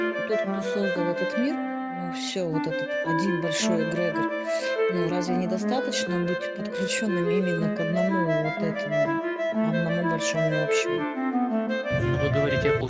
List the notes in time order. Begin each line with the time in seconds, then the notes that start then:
Already playing: F4
0.13 D5
0.29 E5
0.45 G3
0.63 B4
0.81 C5
0.97 D4
1.14 C5
1.32 D5
1.48 C4
2.51 D4
2.69 C5
2.87 D5
3.05 E4
3.24 F4
3.42 D5
3.61 A3
3.78 C5
3.94 D5
4.13 E4
4.29 D5
4.45 E5
4.60 C5
4.77 A4
4.93 F4
5.09 D4
5.27 B3
5.43 A3
5.59 G#3
5.75 B4
5.92 C5
6.08 F4
6.25 C5
6.40 D5
6.56 G#3
6.71 B4
6.88 C5
7.06 F4
7.24 G#4
7.42 C5
7.59 G#3
7.77 D5
7.94 E5
8.10 E4
8.27 E5
8.43 F5
8.58 G#3
8.74 D5
8.90 E5
9.06 E4
9.21 F4
9.37 E5
9.53 A3
9.72 C5
9.87 D5
10.02 E4
10.18 D5
10.34 E5
10.50 C5
10.67 A4
10.83 F4
10.99 D4
11.15 C4
11.32 B3
11.49 A3
11.68 C5
11.84 D5
12.00 F4
12.17 D5
12.32 E5
12.47 C5
12.63 A4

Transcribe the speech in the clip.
тот, кто создал этот мир, ну все, вот этот один большой эгрегор, ну разве недостаточно быть подключенным именно к одному вот этому, одному большому общему? Ну вы говорите о